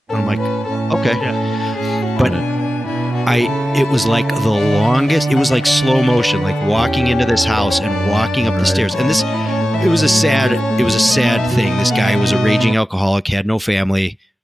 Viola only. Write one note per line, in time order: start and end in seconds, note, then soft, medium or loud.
0.10 0.38 C#4 soft
0.39 0.66 C#4 soft
0.66 0.93 C#4 soft
0.94 1.21 C#4 soft
1.22 1.49 C#4 soft
1.50 1.76 C#4 soft
1.77 2.04 C#4 soft
2.05 2.32 C#4 soft
2.32 2.59 D4 soft
2.60 2.86 D4 soft
2.87 3.14 D4 soft
3.15 3.41 D4 soft
3.42 3.69 E4 soft
3.70 3.96 E4 soft
3.97 4.25 E4 soft
4.26 4.53 E4 soft
4.54 4.80 D4 soft
4.81 5.07 D4 soft
5.08 5.35 D4 soft
5.36 5.63 D4 soft
5.64 5.91 D4 soft
5.91 6.18 D4 soft
6.19 6.46 D4 soft
6.47 6.73 D4 soft
6.74 7.01 C#4 soft
7.02 7.29 C#4 soft
7.29 7.56 C#4 soft
7.57 7.83 C#4 soft
7.85 8.11 D4 soft
8.11 8.37 D4 soft
8.38 8.64 D4 soft
8.65 8.92 D4 soft
8.93 9.08 E3 soft
9.07 9.22 A3 soft
9.20 9.35 C#4 soft
9.34 9.49 E4 soft
9.48 9.63 C#4 soft
9.61 9.75 A3 soft
9.74 9.89 E3 soft
9.88 10.01 A3 soft
10.02 10.16 F#3 soft
10.15 10.30 A3 soft
10.29 10.44 C#4 soft
10.42 10.57 F#4 soft
10.56 10.72 C#4 soft
10.70 10.85 A3 soft
10.83 10.99 F#3 soft
10.97 11.11 A3 soft
11.11 11.26 A3 medium
11.25 11.39 B3 soft
11.38 11.53 D#4 soft
11.51 11.67 F#4 soft
11.65 11.80 D#4 soft
11.78 11.93 B3 soft
11.92 12.07 A3 soft
12.05 12.18 B3 soft
12.19 12.34 D#4 soft
12.33 12.48 F#4 soft
12.47 12.62 D#4 soft
12.60 12.75 B3 soft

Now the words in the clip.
And I'm like okay. Yeah. but Right. I it was like the longest it was like slow motion like walking into this house and walking up the stairs. And this it was a sad it was a sad thing. This guy was a raging alcoholic had no family